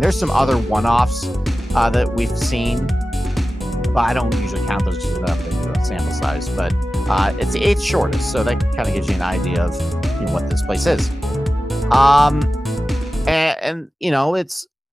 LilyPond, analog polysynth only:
\new Staff \with { instrumentName = "Analog polysynth" } { \time 4/4 \key b \dorian \tempo 4 = 126 r8 <a cis' fis' a'>4 <a cis' fis' a'>8 r8 <a cis' fis' a'>16 r8. <a cis' fis' a'>8~ | <a cis' fis' a'>8 <a cis' fis' a'>4 <a cis' fis' a'>8 r8 <a cis' fis' a'>16 r8. <b, b d' fis' b'>8~ | <b, b d' fis' b'>8 <b, b d' fis' b'>4 <b, b d' fis' b'>8 r8 <b, b d' fis' b'>16 r8. <b, b d' fis' b'>8~ | <b, b d' fis' b'>8 <b, b d' fis' b'>4 <b, b d' fis' b'>8 r8 <b, b d' fis' b'>16 <b, b d' fis' b'>8. <b d' fis' a'>16 r16 |
r8 <cis gis cis' e' gis'>4 <cis gis cis' e' gis'>8 r8 <cis gis cis' e' gis'>16 r8. <cis gis cis' e' gis'>8~ | <cis gis cis' e' gis'>8 <cis gis cis' e' gis'>4 <cis gis cis' e' gis'>8 r8 <cis gis cis' e' gis'>16 r8. <a, a b e' a'>8~ | <a, a b e' a'>8 <a, a b e' a'>4 <a, a b e' a'>8 r8 <a, a b e' a'>16 r8. <a, a b e' a'>8 | }